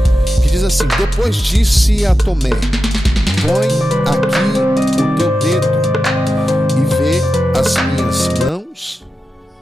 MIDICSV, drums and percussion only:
0, 0, Header, 1, 2, 480
1, 0, Start_track
1, 0, Tempo, 428571
1, 59, Time_signature, 4, 2, 24, 8
1, 9505, End_track
2, 0, Start_track
2, 0, Title_t, "Drums"
2, 59, Note_on_c, 9, 36, 111
2, 59, Note_on_c, 9, 42, 77
2, 171, Note_off_c, 9, 36, 0
2, 171, Note_off_c, 9, 42, 0
2, 299, Note_on_c, 9, 46, 86
2, 411, Note_off_c, 9, 46, 0
2, 420, Note_on_c, 9, 36, 88
2, 532, Note_off_c, 9, 36, 0
2, 539, Note_on_c, 9, 42, 78
2, 651, Note_off_c, 9, 42, 0
2, 778, Note_on_c, 9, 42, 70
2, 890, Note_off_c, 9, 42, 0
2, 899, Note_on_c, 9, 37, 104
2, 1011, Note_off_c, 9, 37, 0
2, 1020, Note_on_c, 9, 39, 122
2, 1020, Note_on_c, 9, 42, 74
2, 1132, Note_off_c, 9, 39, 0
2, 1132, Note_off_c, 9, 42, 0
2, 1258, Note_on_c, 9, 42, 69
2, 1370, Note_off_c, 9, 42, 0
2, 1499, Note_on_c, 9, 42, 47
2, 1559, Note_off_c, 9, 42, 0
2, 1559, Note_on_c, 9, 42, 58
2, 1619, Note_off_c, 9, 42, 0
2, 1619, Note_on_c, 9, 42, 70
2, 1679, Note_off_c, 9, 42, 0
2, 1679, Note_on_c, 9, 42, 81
2, 1738, Note_off_c, 9, 42, 0
2, 1738, Note_on_c, 9, 42, 92
2, 1740, Note_on_c, 9, 36, 100
2, 1850, Note_off_c, 9, 42, 0
2, 1852, Note_off_c, 9, 36, 0
2, 1979, Note_on_c, 9, 36, 117
2, 1979, Note_on_c, 9, 42, 80
2, 2091, Note_off_c, 9, 36, 0
2, 2091, Note_off_c, 9, 42, 0
2, 2220, Note_on_c, 9, 46, 83
2, 2332, Note_off_c, 9, 46, 0
2, 2340, Note_on_c, 9, 36, 88
2, 2452, Note_off_c, 9, 36, 0
2, 2459, Note_on_c, 9, 37, 60
2, 2459, Note_on_c, 9, 42, 77
2, 2571, Note_off_c, 9, 37, 0
2, 2571, Note_off_c, 9, 42, 0
2, 2698, Note_on_c, 9, 42, 69
2, 2810, Note_off_c, 9, 42, 0
2, 2819, Note_on_c, 9, 37, 101
2, 2931, Note_off_c, 9, 37, 0
2, 2939, Note_on_c, 9, 38, 60
2, 2940, Note_on_c, 9, 42, 73
2, 3051, Note_off_c, 9, 38, 0
2, 3052, Note_off_c, 9, 42, 0
2, 3059, Note_on_c, 9, 38, 55
2, 3171, Note_off_c, 9, 38, 0
2, 3179, Note_on_c, 9, 38, 73
2, 3179, Note_on_c, 9, 42, 69
2, 3259, Note_off_c, 9, 42, 0
2, 3259, Note_on_c, 9, 42, 55
2, 3291, Note_off_c, 9, 38, 0
2, 3299, Note_on_c, 9, 38, 71
2, 3339, Note_off_c, 9, 42, 0
2, 3339, Note_on_c, 9, 42, 41
2, 3411, Note_off_c, 9, 38, 0
2, 3419, Note_on_c, 9, 36, 94
2, 3419, Note_on_c, 9, 38, 84
2, 3420, Note_off_c, 9, 42, 0
2, 3420, Note_on_c, 9, 42, 79
2, 3531, Note_off_c, 9, 36, 0
2, 3531, Note_off_c, 9, 38, 0
2, 3532, Note_off_c, 9, 42, 0
2, 3539, Note_on_c, 9, 38, 75
2, 3651, Note_off_c, 9, 38, 0
2, 3659, Note_on_c, 9, 38, 103
2, 3659, Note_on_c, 9, 42, 55
2, 3739, Note_off_c, 9, 42, 0
2, 3739, Note_on_c, 9, 42, 63
2, 3771, Note_off_c, 9, 38, 0
2, 3779, Note_on_c, 9, 38, 93
2, 3819, Note_off_c, 9, 42, 0
2, 3819, Note_on_c, 9, 42, 70
2, 3891, Note_off_c, 9, 38, 0
2, 3899, Note_off_c, 9, 42, 0
2, 3899, Note_on_c, 9, 42, 75
2, 3979, Note_off_c, 9, 42, 0
2, 3979, Note_on_c, 9, 42, 83
2, 4059, Note_off_c, 9, 42, 0
2, 4059, Note_on_c, 9, 42, 95
2, 4140, Note_on_c, 9, 46, 80
2, 4171, Note_off_c, 9, 42, 0
2, 4252, Note_off_c, 9, 46, 0
2, 4379, Note_on_c, 9, 42, 78
2, 4491, Note_off_c, 9, 42, 0
2, 4618, Note_on_c, 9, 42, 72
2, 4730, Note_off_c, 9, 42, 0
2, 4739, Note_on_c, 9, 37, 104
2, 4851, Note_off_c, 9, 37, 0
2, 4860, Note_on_c, 9, 39, 119
2, 4860, Note_on_c, 9, 42, 73
2, 4972, Note_off_c, 9, 39, 0
2, 4972, Note_off_c, 9, 42, 0
2, 5098, Note_on_c, 9, 42, 68
2, 5210, Note_off_c, 9, 42, 0
2, 5339, Note_on_c, 9, 42, 47
2, 5399, Note_off_c, 9, 42, 0
2, 5399, Note_on_c, 9, 42, 60
2, 5459, Note_off_c, 9, 42, 0
2, 5459, Note_on_c, 9, 42, 68
2, 5519, Note_off_c, 9, 42, 0
2, 5519, Note_on_c, 9, 42, 80
2, 5578, Note_off_c, 9, 42, 0
2, 5578, Note_on_c, 9, 42, 92
2, 5690, Note_off_c, 9, 42, 0
2, 5819, Note_on_c, 9, 42, 78
2, 5931, Note_off_c, 9, 42, 0
2, 6059, Note_on_c, 9, 42, 64
2, 6059, Note_on_c, 9, 46, 82
2, 6171, Note_off_c, 9, 42, 0
2, 6171, Note_off_c, 9, 46, 0
2, 6178, Note_on_c, 9, 42, 65
2, 6290, Note_off_c, 9, 42, 0
2, 6299, Note_on_c, 9, 42, 81
2, 6411, Note_off_c, 9, 42, 0
2, 6538, Note_on_c, 9, 42, 72
2, 6650, Note_off_c, 9, 42, 0
2, 6659, Note_on_c, 9, 37, 103
2, 6771, Note_off_c, 9, 37, 0
2, 6780, Note_on_c, 9, 39, 119
2, 6780, Note_on_c, 9, 42, 74
2, 6892, Note_off_c, 9, 39, 0
2, 6892, Note_off_c, 9, 42, 0
2, 7018, Note_on_c, 9, 42, 69
2, 7130, Note_off_c, 9, 42, 0
2, 7260, Note_on_c, 9, 42, 76
2, 7372, Note_off_c, 9, 42, 0
2, 7498, Note_on_c, 9, 42, 90
2, 7610, Note_off_c, 9, 42, 0
2, 7739, Note_on_c, 9, 42, 78
2, 7851, Note_off_c, 9, 42, 0
2, 7979, Note_on_c, 9, 46, 85
2, 8091, Note_off_c, 9, 46, 0
2, 8219, Note_on_c, 9, 42, 80
2, 8331, Note_off_c, 9, 42, 0
2, 8458, Note_on_c, 9, 42, 70
2, 8570, Note_off_c, 9, 42, 0
2, 8579, Note_on_c, 9, 37, 101
2, 8691, Note_off_c, 9, 37, 0
2, 8700, Note_on_c, 9, 39, 120
2, 8700, Note_on_c, 9, 42, 75
2, 8812, Note_off_c, 9, 39, 0
2, 8812, Note_off_c, 9, 42, 0
2, 8939, Note_on_c, 9, 42, 70
2, 9051, Note_off_c, 9, 42, 0
2, 9179, Note_on_c, 9, 42, 47
2, 9239, Note_off_c, 9, 42, 0
2, 9239, Note_on_c, 9, 42, 57
2, 9299, Note_off_c, 9, 42, 0
2, 9299, Note_on_c, 9, 42, 66
2, 9359, Note_off_c, 9, 42, 0
2, 9359, Note_on_c, 9, 42, 77
2, 9418, Note_off_c, 9, 42, 0
2, 9418, Note_on_c, 9, 42, 91
2, 9505, Note_off_c, 9, 42, 0
2, 9505, End_track
0, 0, End_of_file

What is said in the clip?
que diz assim: Depois disse a Tomé: Põe aqui o teu dedo e vê as minhas mãos,